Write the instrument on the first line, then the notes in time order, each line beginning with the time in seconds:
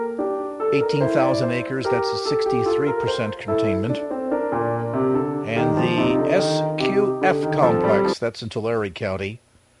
grand piano
Already playing: A#3
0.18 D4 G4
0.60 A4
0.81 A#4
1.01 E4 C5
1.22 D5
1.43 C5
1.85 G4 A#4
2.25 A4
2.46 G4
2.66 F4 A4
2.87 A#4
3.07 C5
3.48 E4 A4
3.89 D4
4.11 C4
4.31 D4 A#4
4.52 A#2
4.93 C3
5.14 D3 A4
5.56 D#3 G4
5.77 F3
5.98 C3 D#4 F4
6.18 D3
6.39 D#3
6.80 C3 G4
7.21 D3
7.43 D#3
7.62 F3 C4 A4
7.84 G3
8.05 F3